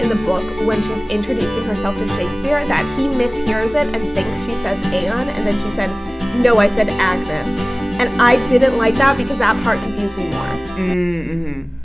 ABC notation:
X:1
M:4/4
L:1/8
Q:"Swing" 1/4=175
K:G
V:1 name="Steel-string acoustic guitar"
[D,A,DFA] [DFA] [A,DFA] [DFA] [D,A,DFA] [DFA] [A,DFA] [DFA] | [G,,D,G,DGB] [G,DGB] [G,DGB] [G,DGB] [G,,D,G,DGB] [G,DGB] [G,DGB] [G,DGB] | [D,A,DFA] [DFA] [A,DFA] [DFA] [D,A,DFA] [DFA] [A,DFA] [DFA] | [G,,D,G,B,DG] [G,B,DG] [G,B,DG] [G,B,DG] [G,,D,G,B,DG] [G,B,DG] [G,B,DG] [G,B,DG] |
[C,G,CEG] [CEG] [G,CEG] [CEG] [C,G,CEG] [CEG] [G,CEG] [CEG] | [G,,D,G,B,DG] [G,B,DG] [G,B,DG] [G,B,DG] [G,,D,G,B,DG] [G,B,DG] [G,B,DG] [G,B,DG] | [G,,D,G,B,DG] [G,B,DG] [G,B,DG] [G,B,DG] [G,,D,G,B,DG] [G,B,DG] [G,B,DG] [G,B,DG] | [C,G,CEG] [CEG] [G,CEG] [CEG] [C,G,CEG] [CEG] [G,CEG] [CEG] |]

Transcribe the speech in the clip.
in the book when she's introducing herself to Shakespeare that he mishears it and thinks she says Anne, and then she said, No, I said Agnes. And I didn't like that because that part confused me more. Mm-hmm.